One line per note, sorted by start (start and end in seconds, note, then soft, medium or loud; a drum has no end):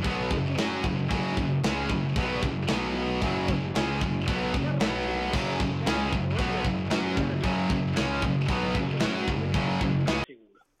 0.04 0.29 B1 medium
0.04 0.30 B2 medium
0.04 0.31 F#3 loud
0.04 0.31 B3 loud
0.04 kick loud
0.04 china medium
0.31 0.56 F#1 medium
0.31 0.52 F#2 medium
0.31 0.52 C#3 medium
0.31 kick medium
0.57 0.83 F#2 loud
0.57 0.83 F#3 medium
0.57 0.84 C#4 loud
0.57 0.84 F#4 loud
0.57 snare loud
0.57 china medium
0.84 1.09 F#1 medium
0.84 1.05 F#2 medium
0.84 1.05 C#3 medium
0.84 kick medium
1.09 1.35 F#1 loud
1.09 1.35 F#2 medium
1.09 1.36 C#3 loud
1.09 1.36 F#3 loud
1.09 kick loud
1.09 china medium
1.37 1.62 F#1 medium
1.37 1.58 F#2 medium
1.37 1.59 C#3 medium
1.37 kick medium
1.63 1.89 C#2 loud
1.63 1.89 C#3 medium
1.63 1.90 G#3 loud
1.63 1.90 C#4 loud
1.63 snare loud
1.63 china medium
1.90 2.14 F#1 medium
1.90 2.11 F#2 medium
1.90 2.12 C#3 medium
1.90 kick medium
2.16 2.41 B1 medium
2.16 2.42 B2 loud
2.16 2.42 F#3 loud
2.16 2.43 B3 loud
2.16 kick loud
2.16 china medium
2.43 2.68 F#1 medium
2.43 2.64 F#2 medium
2.43 2.65 C#3 medium
2.43 kick medium
2.68 3.19 B1 loud
2.68 3.21 B2 loud
2.68 3.21 F#3 loud
2.68 3.22 B3 loud
2.68 snare loud
2.68 china medium
3.21 3.47 F#1 medium
3.21 3.47 F#2 loud
3.21 3.47 C#3 loud
3.21 3.48 F#3 loud
3.21 kick loud
3.21 china medium
3.48 3.73 F#1 medium
3.48 3.69 F#2 medium
3.48 3.70 C#3 medium
3.48 kick medium
3.74 4.00 C#2 loud
3.74 3.99 C#3 medium
3.74 4.01 G#3 loud
3.74 4.01 C#4 loud
3.74 snare loud
3.74 china medium
4.00 4.26 F#1 medium
4.00 4.22 F#2 medium
4.00 4.22 C#3 medium
4.00 kick medium
4.26 4.52 B1 medium
4.26 4.53 B2 medium
4.26 4.53 F#3 medium
4.26 4.53 B3 medium
4.26 kick loud
4.26 china medium
4.53 4.79 F#1 medium
4.53 4.75 F#2 medium
4.53 4.75 C#3 medium
4.53 kick medium
4.80 5.30 B1 medium
4.80 5.32 B2 medium
4.80 5.32 F#3 medium
4.80 5.33 B3 medium
4.80 snare loud
4.80 china medium
5.33 5.58 F#1 loud
5.33 5.59 F#2 loud
5.33 5.59 C#3 loud
5.33 5.59 F#3 loud
5.33 kick loud
5.33 china medium
5.33 crash medium
5.60 5.84 F#1 medium
5.60 5.81 F#2 medium
5.60 5.81 C#3 medium
5.60 kick medium
5.85 6.11 C#2 loud
5.85 6.11 C#3 loud
5.85 6.12 G#3 loud
5.85 6.12 C#4 loud
5.85 snare loud
5.85 china medium
6.13 6.37 F#1 medium
6.13 6.34 F#2 medium
6.13 6.34 C#3 medium
6.13 kick medium
6.39 6.64 B1 medium
6.39 6.64 B2 loud
6.39 6.65 F#3 loud
6.39 6.65 B3 loud
6.39 kick loud
6.39 china medium
6.64 6.90 F#1 medium
6.64 6.86 F#2 medium
6.64 6.86 C#3 medium
6.64 kick medium
6.90 7.17 F#2 loud
6.90 7.17 F#3 loud
6.90 7.17 C#4 medium
6.90 7.18 F#4 loud
6.90 snare loud
6.90 china medium
7.17 7.42 F#1 medium
7.17 7.39 F#2 medium
7.17 7.39 C#3 medium
7.17 kick medium
7.43 7.69 F#1 loud
7.43 7.69 F#2 loud
7.43 7.69 C#3 loud
7.43 7.70 F#3 loud
7.43 kick loud
7.43 china medium
7.70 7.95 F#1 medium
7.70 7.92 F#2 medium
7.70 7.92 C#3 medium
7.70 kick loud
7.96 8.22 C#2 loud
7.96 8.22 C#3 medium
7.96 8.23 G#3 loud
7.96 8.23 C#4 loud
7.96 snare loud
7.96 china medium
8.22 8.48 F#1 medium
8.22 8.45 F#2 medium
8.22 8.45 C#3 medium
8.22 kick loud
8.49 8.74 B1 medium
8.49 8.76 B2 loud
8.49 8.76 F#3 loud
8.49 8.76 B3 loud
8.49 kick loud
8.49 china medium
8.75 9.01 F#1 medium
8.75 8.98 F#2 medium
8.75 8.98 C#3 medium
8.75 kick medium
9.00 9.28 F#3 medium
9.00 9.29 C#4 loud
9.00 9.29 F#4 loud
9.00 snare loud
9.00 china medium
9.04 9.27 F#2 loud
9.28 9.53 F#1 medium
9.28 9.50 F#2 medium
9.28 9.51 C#3 medium
9.28 kick medium
9.54 9.80 F#1 loud
9.54 9.81 F#2 loud
9.54 9.81 C#3 loud
9.54 9.82 F#3 loud
9.54 kick loud
9.54 china medium
9.81 10.07 F#1 medium
9.81 10.03 F#2 medium
9.81 10.04 C#3 medium
9.81 kick medium
10.07 10.24 C#2 loud
10.07 10.24 C#3 loud
10.07 10.24 G#3 loud
10.07 10.24 C#4 loud
10.07 snare loud
10.07 china medium